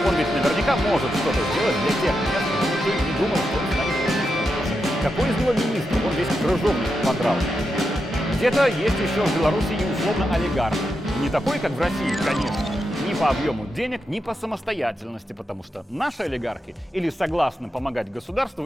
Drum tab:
CC |x-x-x-x-x-x-x-x-|x-x-x-x-x-x-x-x-|x-x-x-x-x-x-x-x-|----------------|
RD |----------------|----------------|----------------|x-x-x-x-x-x-x-x-|
HH |----------------|----------------|----------------|----------------|
SD |----o-----o-oo--|----o-----o-oo--|----o-----o-oo--|----o-------o---|
FT |----------------|----------------|----------------|----------------|
BD |o-----o-o-----o-|------o-o-------|o-----o-o-------|o-o---o-o-o-----|

CC |----------------|----------------|----------------|----------------|
RD |x-x-x-x-x-x-x-x-|x-x-x-x-x-x-x-x-|x-x-x-x-x-x-----|----------------|
HH |----------------|----------------|----------------|o---o---o---o---|
SD |----o-------o---|----o-------o---|----o-------o---|----o-------o---|
FT |----------------|----------------|--------------o-|----------------|
BD |o-----o-o-o-----|o-o---o-o-o-----|o-----o-o-o-----|o-o---o-o-o-----|

CC |----------------|x---------------|
RD |----------------|----------------|
HH |o---o---o-------|----------------|
SD |----o-------o-o-|----------------|
FT |----------------|----------------|
BD |o-----o-o-o-----|o---------------|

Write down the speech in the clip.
Он ведь наверняка может что-то сделать для тех мест, где никто и не думал, что он станет министром, потому что какой из него министр? Вон весь крыжовник подрал. Где-то есть еще в Беларуси и условно олигарх. Не такой, как в России, конечно. Ни по объему денег, ни по самостоятельности, потому что наши олигархи или согласны помогать государству,